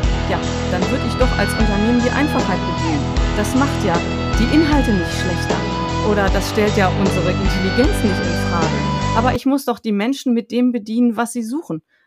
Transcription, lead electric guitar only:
0.84 E5
1.22 F#5
1.61 G#5
2.40 B4
3.94 E5
4.33 F#5
4.71 G#5
5.50 B4
7.10 E5
7.48 F#5
7.86 G5
8.62 B4

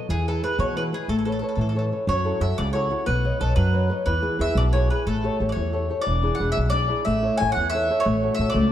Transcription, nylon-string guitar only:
0.09 E3
0.27 E4 G#4 B4
0.43 E4 G#4 B4
0.58 B2
0.76 E4 G#4 B4
0.92 E4 G#4 B4
1.09 A3
1.26 A4 B4 C#5
1.42 A4 B4 C#5
1.58 E3
1.75 A4 B4 C#5
1.92 A4 B4 C#5
2.09 F#3
2.24 E4 F#4 A4
2.40 E4 F#4 A4
2.59 C#3
2.74 E4 F#4 A4
2.90 E4 F#4 A4
3.06 B3
3.24 B4 C#5 D#5
3.40 B4 C#5 D#5
3.56 F#3
3.73 B4 C#5 D#5
3.90 B4 C#5 D#5
4.07 E3
4.22 E4 G#4 B4
4.39 E4 G#4 B4
4.57 B2
4.74 E4 G#4 B4
4.91 E4 G#4 B4
5.07 A3
5.23 G4 A4 C#5
5.40 G4 A4 C#5
5.56 E3
5.73 G4 A4 C#5
5.90 G4 A4 C#5
6.06 E3
6.22 D4 E4 G#4
6.40 D4 E4 G#4
6.55 B2
6.72 D4 E4 G#4
6.88 D4 E4 G#4
7.05 A3
7.22 E4 A4 C#5
7.40 E4 A4 C#5
7.58 E3
7.74 E4 A4 C#5
7.90 E4 A4 C#5
8.05 A3
8.22 F#4 A4 C#5
8.39 F#4 A4 C#5
8.55 A3

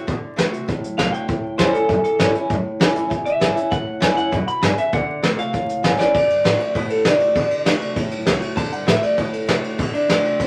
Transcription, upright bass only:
0.08 B2
0.23 muted upright bass stroke
0.37 A2
0.53 C3
0.68 A2
0.83 F#2
0.98 B1
1.13 muted upright bass stroke
1.28 A1
1.44 D2
1.59 E2
1.74 muted upright bass stroke
1.89 F#2
2.04 muted upright bass stroke
2.20 G2
2.35 muted upright bass stroke
2.50 F#2
2.65 muted upright bass stroke
2.81 E2
2.95 G2
3.11 E2
3.26 C#2
3.41 G1
3.56 muted upright bass stroke
3.72 A1
3.87 D2
4.02 E2
4.18 muted upright bass stroke
4.32 F#2
4.48 muted upright bass stroke
4.63 G2
4.78 muted upright bass stroke
4.93 D2
5.08 muted upright bass stroke
5.24 A2
5.39 C3
5.54 A1
5.69 C#2
5.84 G1
5.99 muted upright bass stroke
6.15 D2
6.29 G2
6.45 A2
6.60 muted upright bass stroke
6.75 B2
6.90 muted upright bass stroke
7.05 C3
7.21 muted upright bass stroke
7.36 B2
7.51 muted upright bass stroke
7.66 A2
7.81 C3
7.96 A2
8.11 F#2
8.27 C2
8.42 muted upright bass stroke
8.57 D2
8.71 G2
8.87 A2
9.02 muted upright bass stroke
9.18 B2
9.33 muted upright bass stroke
9.48 C3
9.63 muted upright bass stroke
9.79 B2
9.94 muted upright bass stroke
10.09 A2
10.23 C3
10.40 A2

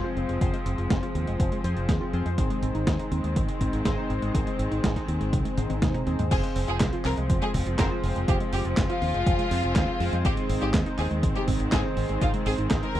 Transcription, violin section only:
6.31 G#4
6.68 G#4
7.05 A#4
7.42 G#4
7.79 A#4
8.28 G4
8.53 G4
8.90 F4
10.25 G4
10.62 G4
10.99 G#4
11.35 G4
11.72 G#4
12.21 F4
12.46 G#4
12.83 A#4

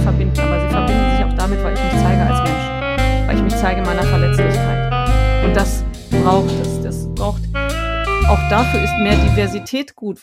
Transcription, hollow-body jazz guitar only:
Already playing: E3 A3 D4
0.70 E3 A3 D4
1.92 G#3 A#3 E4
3.32 G#3 A#3 E4
4.38 F3 A#3 D#4 G#4
5.42 F3 A#3 D#4 G#4
6.12 E3 A#3 D4 G4
9.10 D3 F3 C4 E4

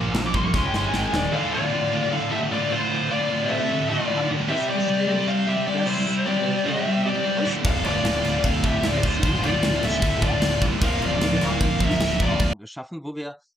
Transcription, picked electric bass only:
0.14 A#1
0.34 C2
0.54 C#2
0.73 G1
0.93 G#1
1.13 D#1
7.65 D1
7.84 D1
8.04 D1
8.24 D1
8.44 D1
8.64 D1
8.84 D1
9.03 D1
9.23 D1
9.43 D1
9.63 D1
9.82 D1
10.02 D1
10.42 D1
10.62 C2
10.81 D1
11.01 D1
11.21 D1
11.41 D1
11.61 D1
11.81 D1
12.00 D1
12.20 D1
12.40 D1

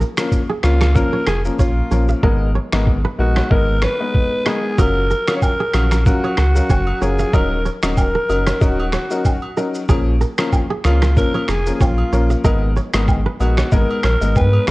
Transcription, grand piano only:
0.17 F3 A#3 C#4 A#4
0.63 F3 A#3 C#4 A#4
0.95 F3 A#3 C#4 A#4
1.45 F3 A#3 C#4 A#4
1.91 F3 A#3 C#4 A#4
2.23 G#3 B3 D#4 A#4
2.72 G#3 B3 D#4 A#4
3.19 G#3 B3 D#4 A#4
3.50 G#3 B3 D#4 A#4
4.00 G#3 B3 D#4 B4
4.46 G#3 B3 D#4 A#4
4.78 F#3 C#4 F4 A#4
5.28 F#3 C#4 F4 A#4
5.74 F#3 C#4 F4 A#4
6.06 F#3 C#4 F4 A#4
6.55 F#3 C#4 A#4 F5
7.01 F#3 C#4 F4 A#4
7.33 F#3 C#4 D#4 A#4
7.83 F#3 C#4 D#4 A#4
8.29 F#3 C#4 D#4 A#4
8.61 F#3 C#4 D#4 A#4
9.11 F#3 C#4 D#4 A#4
9.57 F#3 C#4 D#4 A#4
9.89 F3 A#3 C#4 A#4
10.38 F3 A#3 C#4 A#4
10.85 F3 A#3 C#4 A#4
11.17 F3 A#3 C#4 A#4
11.66 F3 A#3 C#4 A#4
12.12 F3 A#3 C#4 A#4
12.44 G#3 B3 D#4 A#4
12.94 G#3 B3 D#4 A#4
13.40 G#3 B3 D#4 A#4
13.72 G#3 B3 D#4 A#4
14.21 G#3 B3 D#4 A#4
14.67 G#3 B3

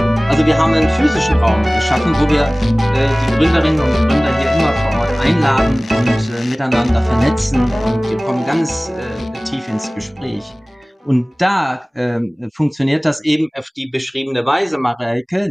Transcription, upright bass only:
0.00 A1
0.82 D2
1.15 C#2
1.31 D2
2.13 G1
2.62 A1
3.44 D2
3.77 C#2
3.94 D2
4.76 G1
5.25 A1
5.58 A1
5.90 A1
6.06 A1
6.72 D2
6.88 D2
7.38 G1
7.87 A1
8.69 D2
9.18 D2
10.00 G1
10.49 A1
11.31 D2
11.64 C#2
11.80 D2

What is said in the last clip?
Also wir haben einen physischen Raum geschaffen, wo wir äh, die Gründerinnen und Gründer hier immer vor Ort einladen und äh, miteinander vernetzen und wir kommen ganz äh, tief ins Gespräch. Und da ähm, funktioniert das eben auf die beschriebene Weise, Mareike.